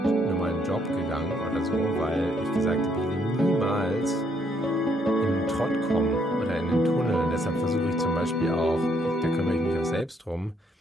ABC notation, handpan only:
X:1
M:4/4
L:1/16
Q:"Swing 16ths" 1/4=72
K:none
V:1 name="Handpan"
^C2 ^c2 C2 c C2 ^F C c2 C F2 | ^C B2 C2 z ^c C c C c C2 B B,2 | B,2 B2 B,2 B B,2 G B, B2 B, G2 |]
V:2 name="Handpan"
A,8 A,4 A,4 | A,8 A,4 A,4 | E,8 E,4 E,4 |]